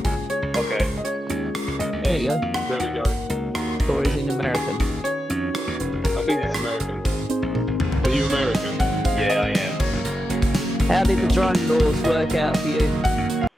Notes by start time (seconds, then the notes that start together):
0.04 C#2 C#3 G#3 C#4 F4 G#4, kick, closed hi-hat
0.29 G#3 C#4 F4 G#4 C#5, closed hi-hat
0.42 C#2
0.54 G#3 C#4 F4 A#4, cross-stick, closed hi-hat
0.79 C#2 G#3 C#4 F4 G#4 C5, kick, closed hi-hat
0.97 D#5
1.04 G#3 C#4 F4 G#4 C#5, closed hi-hat
1.29 D#2 G#3 C#4 F4 G#4, closed hi-hat
1.54 G#3 C#4 F4 A#4, cross-stick, closed hi-hat
1.67 C#2
1.79 C#2 G#3 C#4 G#4 D#5, closed hi-hat
1.93 D2
2.04 D#2 D#3 A#3 D#4 F#4 A#4, kick, closed hi-hat
2.29 A#3 D#4 F#4 F5, closed hi-hat
2.42 F2
2.54 A#3 D#4 F#4 C#5 F#5, cross-stick, closed hi-hat
2.79 D#2 A#3 D#4 F#4 A#4 F#5, closed hi-hat
3.04 A#3 D#4 F#4 A#4, kick, closed hi-hat
3.29 C#2 A#3 D#4 F#4 A#4, closed hi-hat
3.54 D#2 A#3 D#4 F#4 A#4, cross-stick, closed hi-hat
3.79 D2 A#3 D#4 F#4 A#4, kick, closed hi-hat
4.04 D#2 D#3 C#4 D#4 F#4 B4, kick, closed hi-hat
4.29 C#4 D#4 F#4 B4, closed hi-hat
4.42 D#2
4.54 C#4 D#4 F#4 G#4 B4, cross-stick, closed hi-hat
4.79 D#2 C#4 D#4 F#4 B4, kick, closed hi-hat
5.04 C#4 D#4 F#4 B4 C#5, closed hi-hat
5.29 F2 C#4 D#4 F#4 C#5, closed hi-hat
5.54 C#4 D#4 F#4 B4, cross-stick, closed hi-hat
5.67 D#2
5.79 E1 C#4 D#4 F#4 B4, closed hi-hat
5.92 F1
6.04 F#1 C#4 F#4 G#4 A#4, kick, closed hi-hat
6.29 C#4 F#4 G#4 C#5, closed hi-hat
6.42 G#1
6.54 C#4 F#4 G#4 A#4, cross-stick, closed hi-hat
6.79 F#1 C#4 F#4 G#4 A#4, closed hi-hat
7.04 G#1 G#2 C4 D#4 G#4 C5, kick, closed hi-hat
7.29 C4 D#4 G#4 C5, muted slap bass stroke, closed hi-hat
7.42 A#1
7.54 C4 D#4 G#4 A#4, high tom
7.67 G#1
7.79 G1 C4 D#4 G#4 C5, mid tom
7.92 floor tom
8.04 G#1 G#2 D#3 G#3 C4 D#4 G#4 C5, kick, crash, tambourine
8.29 G#1 C4 D#4 G#4 C5 C#5, closed hi-hat, tambourine
8.54 G#3 C4 D#4 G#4 A#4 D#5, snare, closed hi-hat, tambourine
8.79 G#1 C4 D#4 G#4 F#5, kick, closed hi-hat, tambourine
8.92 tambourine
9.04 G#3 C4 D#4 G#4 C5 F5, kick, closed hi-hat, tambourine
9.17 G#2
9.29 C4 D#4 G#4 A#4 D#5, closed hi-hat, tambourine
9.42 G#1
9.54 G#2 C4 D#4 G#4 D#5, snare, closed hi-hat, tambourine
9.79 F#1 C#3 F#3 A#3 C#4 F#4 A#4 C#5, kick, tambourine, crash
9.92 F1, tambourine
10.05 F#1 A#3, closed hi-hat, tambourine
10.29 F#1 A#3 C#4 F#4 A#4, closed hi-hat, tambourine
10.42 kick, closed hi-hat, tambourine
10.54 A#3 C#4 F#4 C#5, snare, closed hi-hat, tambourine
10.79 F#1 A#3 C#4 F#4 A#4, kick, closed hi-hat, tambourine
10.92 tambourine
11.04 A#3 C#4 F#4 A#4, kick, closed hi-hat, tambourine
11.17 F#2, tambourine
11.29 A#3 C#4 F#4 A#4, kick, closed hi-hat, tambourine
11.42 F2
11.54 F#2 A#3 C#4 F#4 A#4, snare, closed hi-hat, tambourine
11.67 closed hi-hat
11.79 F#1 D#3 A#3 D#4 F#4 A#4, kick, open hi-hat, tambourine
11.93 F1
12.04 F#1 D#3 D#5, closed hi-hat, tambourine
12.29 F#1 A#3 D#4 F#4 A#4, closed hi-hat, tambourine
12.54 A#3 D#4 F#4 A#4 D#5, snare, closed hi-hat, tambourine
12.79 F#1 A#3 D#4 F#4 A#4, kick, closed hi-hat, tambourine
12.92 tambourine
13.04 A#3 D#4 F#4 A#4 F#5, kick, closed hi-hat, tambourine
13.18 F#2
13.29 A#3 D#4 F#4 A#4, closed hi-hat, tambourine
13.41 F#1 F5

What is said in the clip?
Okay. There you go. there we go. or he's in American. I think Yeah. he's American. Are you American? Yeah, I am. How did the drone laws work out for you?